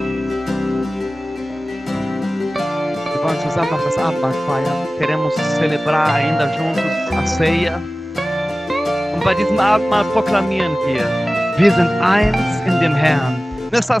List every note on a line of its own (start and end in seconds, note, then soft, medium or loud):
0.00 0.29 C3 medium
0.00 0.30 E3 medium
0.00 0.30 G3 medium
0.00 0.30 C4 medium
0.00 0.30 D4 medium
0.00 0.29 G4 medium
0.00 1.83 E5 loud
0.30 0.46 G3 medium
0.30 0.46 C4 medium
0.30 0.46 D4 medium
0.30 0.48 G4 medium
0.46 0.82 C3 medium
0.46 0.82 E3 medium
0.46 0.81 G3 medium
0.46 0.82 C4 medium
0.46 0.83 D4 loud
0.46 0.83 G4 loud
0.83 1.00 G3 medium
0.83 1.00 C4 medium
0.83 0.99 D4 medium
0.83 0.99 G4 medium
1.00 1.36 G3 soft
1.00 1.36 C4 medium
1.00 1.35 D4 medium
1.00 1.34 G4 medium
1.36 1.70 G3 medium
1.36 1.69 C4 medium
1.36 1.68 D4 soft
1.36 1.67 G4 medium
1.68 1.86 G3 soft
1.68 1.87 C4 soft
1.68 1.86 D4 medium
1.68 1.87 G4 medium
1.86 2.22 C3 medium
1.86 2.22 E3 medium
1.86 2.21 G3 medium
1.86 2.22 C4 medium
1.86 2.22 D4 loud
1.86 2.23 G4 loud
2.22 2.40 G3 medium
2.22 2.40 C4 medium
2.22 2.39 D4 medium
2.22 2.39 G4 medium
2.40 2.58 G3 soft
2.40 2.58 C4 soft
2.40 2.57 D4 medium
2.40 2.58 G4 medium
2.56 2.93 D3 medium
2.56 2.93 F3 medium
2.56 2.93 D4 medium
2.56 2.93 F4 medium
2.56 2.93 A4 medium
2.56 3.05 D5 medium
2.94 3.11 F3 medium
2.94 3.12 D4 medium
2.94 3.10 F4 medium
2.94 3.09 A4 medium
3.06 3.57 D5 medium
3.11 3.28 D4 soft
3.11 3.28 F4 medium
3.11 3.28 A4 medium
3.28 3.62 D3 medium
3.28 3.60 F3 medium
3.28 3.61 D4 loud
3.28 3.62 F4 medium
3.28 3.63 A4 loud
3.61 3.79 F3 medium
3.61 3.80 D4 medium
3.61 3.79 F4 medium
3.61 3.78 A4 medium
3.61 5.02 C5 medium
3.79 3.97 D4 soft
3.79 3.97 F4 medium
3.79 3.97 A4 medium
3.98 4.15 F3 medium
3.98 4.15 C4 medium
3.98 4.15 F4 medium
3.98 4.14 A4 medium
4.15 4.31 C4 soft
4.15 4.32 F4 soft
4.15 4.32 A4 medium
4.31 4.49 F3 medium
4.31 4.50 C4 medium
4.31 4.50 F4 medium
4.31 4.48 A4 medium
4.49 4.64 C4 medium
4.49 4.65 F4 medium
4.49 4.65 A4 medium
4.65 4.83 F3 medium
4.65 4.84 C4 medium
4.65 4.83 F4 medium
4.65 4.83 A4 loud
4.84 5.36 C4 medium
4.84 5.37 F4 medium
4.84 5.36 A4 medium
5.03 5.38 C5 medium
5.36 5.71 A#2 medium
5.36 5.72 D3 medium
5.36 5.68 F3 medium
5.36 5.68 A#3 medium
5.36 5.70 D4 medium
5.36 5.70 A#4 medium
5.36 6.09 D5 loud
5.69 5.88 F3 medium
5.69 5.88 A#3 medium
5.69 5.86 D4 medium
5.69 5.85 A#4 medium
5.86 6.05 F3 soft
5.86 6.05 A#3 medium
5.86 6.05 D4 medium
5.86 6.05 A#4 medium
6.05 6.41 A#2 medium
6.05 6.41 D3 medium
6.05 6.39 F3 medium
6.05 6.39 A#3 loud
6.05 6.40 D4 medium
6.05 6.41 A#4 medium
6.05 6.73 F5 loud
6.40 6.58 F3 medium
6.40 6.58 A#3 medium
6.40 6.58 D4 medium
6.40 6.56 A#4 medium
6.57 6.74 F3 medium
6.57 6.75 A#3 medium
6.57 6.75 D4 medium
6.57 6.75 A#4 medium
6.74 6.92 C3 medium
6.74 6.92 G3 medium
6.74 6.93 C4 medium
6.74 6.93 E4 medium
6.74 6.91 C5 loud
6.78 7.09 E5 loud
6.92 7.10 C4 soft
6.92 7.10 E4 medium
6.92 7.10 C5 medium
7.10 7.28 G3 medium
7.10 7.28 C4 medium
7.10 7.29 E4 medium
7.10 7.27 C5 medium
7.10 7.77 G5 loud
7.28 7.45 C4 soft
7.28 7.46 E4 medium
7.28 7.46 C5 medium
7.45 7.63 C3 medium
7.45 7.63 G3 medium
7.45 7.63 C4 medium
7.45 7.63 E4 medium
7.45 7.60 C5 medium
7.62 8.15 C4 soft
7.62 8.15 E4 medium
7.62 8.15 C5 medium
8.15 8.50 D3 medium
8.15 8.47 F3 medium
8.15 8.48 D4 medium
8.15 8.48 F4 medium
8.15 8.49 A4 loud
8.15 8.69 D5 medium
8.48 8.67 F3 medium
8.48 8.67 D4 medium
8.48 8.67 F4 medium
8.48 8.66 A4 medium
8.67 8.85 D4 medium
8.67 8.85 F4 medium
8.67 8.85 A4 medium
8.67 9.21 D5 medium
8.85 9.20 D3 medium
8.85 9.17 F3 medium
8.85 9.19 D4 loud
8.85 9.19 F4 medium
8.85 9.20 A4 medium
9.18 9.37 F3 medium
9.18 9.37 D4 medium
9.18 9.37 F4 medium
9.18 9.36 A4 medium
9.18 10.59 C5 loud
9.37 9.56 D4 medium
9.37 9.55 F4 medium
9.37 9.55 A4 medium
9.56 9.73 F3 medium
9.56 9.74 C4 medium
9.56 9.74 F4 medium
9.56 9.72 A4 medium
9.73 9.91 C4 medium
9.73 9.91 F4 medium
9.73 9.90 A4 medium
9.91 10.08 F3 medium
9.91 10.08 C4 medium
9.91 10.09 F4 medium
9.91 10.08 A4 medium
10.10 10.26 C4 medium
10.10 10.26 F4 medium
10.10 10.26 A4 medium
10.26 10.43 F3 medium
10.26 10.43 C4 loud
10.26 10.44 F4 loud
10.26 10.44 A4 loud
10.47 10.80 C4 soft
10.47 10.80 F4 soft
10.47 10.80 A4 medium
10.60 10.92 C5 medium
10.81 10.98 C4 soft
10.81 10.98 F4 soft
10.81 10.97 A4 medium
10.95 11.31 A#2 medium
10.95 11.32 D3 medium
10.95 11.27 D5 medium
11.00 11.32 F3 medium
11.00 11.32 A#3 medium
11.00 11.32 D4 medium
11.00 11.32 A#4 medium
11.27 11.62 E5 medium
11.34 11.50 F3 medium
11.34 11.50 A#3 medium
11.34 11.51 D4 medium
11.34 11.50 A#4 medium
11.52 11.68 F3 soft
11.52 11.68 A#3 soft
11.52 11.68 D4 medium
11.52 11.67 A#4 medium
11.62 12.33 F5 loud
11.69 12.02 A#2 medium
11.69 12.02 D3 medium
11.69 12.02 F3 medium
11.69 12.02 A#3 medium
11.69 12.02 D4 medium
11.69 12.03 A#4 loud
12.06 12.20 F3 medium
12.06 12.20 A#3 medium
12.06 12.20 D4 medium
12.06 12.18 A#4 medium
12.19 12.35 F3 soft
12.19 12.37 A#3 soft
12.19 12.37 D4 medium
12.19 12.36 A#4 medium
12.34 12.53 F3 medium
12.34 12.54 C4 medium
12.34 12.53 F4 medium
12.34 12.68 G5 loud
12.39 12.52 A4 medium
12.54 12.69 C4 soft
12.54 12.70 F4 medium
12.54 12.70 A4 medium
12.68 12.87 F3 medium
12.68 12.87 C4 medium
12.68 12.88 F4 medium
12.68 12.88 A4 medium
12.68 13.35 F5 loud
12.91 13.07 C4 soft
12.91 13.06 F4 soft
12.91 13.06 A4 medium
13.06 13.23 F3 medium
13.06 13.24 C4 medium
13.06 13.24 F4 medium
13.06 13.22 A4 medium
13.23 13.59 C4 soft
13.23 13.59 F4 medium
13.23 13.57 A4 medium
13.58 13.70 C4 soft
13.58 13.70 F4 soft
13.58 13.70 A4 medium